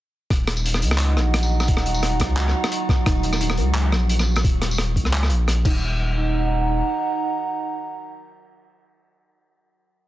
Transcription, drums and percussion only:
0.30 kick, cross-stick, closed hi-hat
0.47 cross-stick, closed hi-hat
0.57 tambourine
0.66 closed hi-hat
0.74 cross-stick, tambourine
0.82 closed hi-hat
0.91 cross-stick
0.98 clap, closed hi-hat
1.17 cross-stick
1.34 cross-stick, closed hi-hat
1.43 tambourine
1.60 cross-stick, tambourine
1.68 kick, closed hi-hat
1.77 cross-stick
1.86 closed hi-hat
1.94 tambourine
2.03 cross-stick, closed hi-hat
2.20 kick, cross-stick, closed hi-hat
2.37 clap, closed hi-hat
2.48 cross-stick
2.64 cross-stick
2.72 closed hi-hat
2.89 kick, cross-stick
3.06 kick, cross-stick, closed hi-hat
3.23 closed hi-hat
3.33 cross-stick, tambourine
3.41 closed hi-hat
3.50 cross-stick, tambourine
3.58 closed hi-hat
3.74 cross-stick, clap, closed hi-hat
3.92 cross-stick
4.09 closed hi-hat
4.19 cross-stick, tambourine
4.36 cross-stick, tambourine
4.44 kick, closed hi-hat
4.62 cross-stick, closed hi-hat
4.71 tambourine
4.78 cross-stick, closed hi-hat
4.96 kick, closed hi-hat
5.05 cross-stick
5.13 clap, closed hi-hat
5.23 cross-stick
5.30 closed hi-hat
5.48 cross-stick, closed hi-hat
5.65 kick, crash

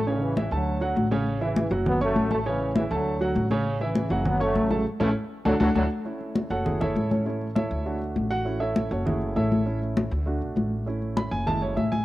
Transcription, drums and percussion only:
0.07 high conga
0.22 high conga
0.37 high conga
0.52 high conga
0.67 high conga
0.82 high conga
0.97 high conga
1.12 high conga
1.27 high conga
1.42 high conga
1.56 high conga
1.71 high conga
1.86 high conga, low conga
2.01 high conga
2.16 high conga
2.31 high conga
2.46 high conga
2.61 high conga
2.76 high conga
2.91 high conga
3.06 high conga
3.21 high conga
3.36 high conga
3.51 high conga
3.65 high conga
3.80 high conga
3.95 high conga
4.11 high conga
4.26 high conga, low conga
4.40 high conga
4.56 high conga
4.71 high conga
5.01 high conga
5.46 high conga
5.61 high conga
5.76 high conga
6.06 high conga
6.21 high conga
6.35 high conga
6.51 high conga
6.66 high conga, low conga
6.81 high conga, low conga
6.96 high conga
7.11 high conga
7.26 high conga
7.41 high conga
7.56 high conga
7.71 high conga
7.86 high conga
8.02 high conga
8.16 high conga
8.46 high conga
8.61 high conga
8.76 high conga
8.92 high conga
9.07 high conga, low conga
9.22 high conga
9.37 high conga
9.52 high conga
9.67 high conga
9.82 high conga
9.97 high conga
10.12 high conga
10.27 high conga
10.42 high conga
10.57 high conga
10.87 high conga
11.02 high conga
11.17 high conga
11.32 high conga
11.47 high conga, low conga
11.62 high conga
11.77 high conga
11.92 high conga

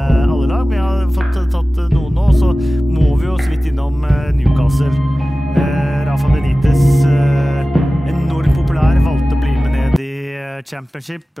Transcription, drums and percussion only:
0.09 kick, closed hi-hat
0.82 closed hi-hat
1.19 finger snap, closed hi-hat
1.91 kick, closed hi-hat
2.28 kick, closed hi-hat
3.01 kick, closed hi-hat
3.38 finger snap, closed hi-hat
4.09 kick, closed hi-hat
4.45 kick, closed hi-hat
5.19 closed hi-hat
5.55 snare, closed hi-hat
6.27 kick, closed hi-hat
6.64 kick, closed hi-hat
7.37 closed hi-hat
7.74 snare, closed hi-hat
8.45 kick, closed hi-hat
8.82 kick, closed hi-hat
9.56 closed hi-hat
9.92 closed hi-hat

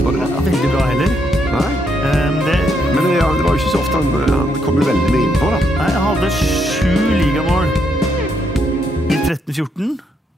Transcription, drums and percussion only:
0.26 closed hi-hat
0.53 snare, closed hi-hat
0.80 kick, closed hi-hat
1.06 kick, closed hi-hat
1.33 kick, closed hi-hat
1.60 snare, closed hi-hat
1.87 closed hi-hat
2.13 kick, closed hi-hat
2.41 closed hi-hat
2.53 kick
2.68 snare, closed hi-hat
2.94 closed hi-hat
3.21 kick, closed hi-hat
3.47 kick, closed hi-hat
3.75 snare, closed hi-hat
4.02 closed hi-hat
4.28 kick, closed hi-hat
4.55 closed hi-hat
4.82 snare, closed hi-hat
5.08 kick, closed hi-hat
5.35 kick, closed hi-hat
5.61 kick, closed hi-hat
5.88 snare, closed hi-hat
6.15 closed hi-hat
6.42 kick, closed hi-hat
6.68 closed hi-hat
6.82 kick
6.96 snare, closed hi-hat
7.22 kick, closed hi-hat
7.49 kick, closed hi-hat
7.75 kick, closed hi-hat
8.02 snare, closed hi-hat
8.29 closed hi-hat
8.56 kick, closed hi-hat
8.83 closed hi-hat
9.10 snare, closed hi-hat

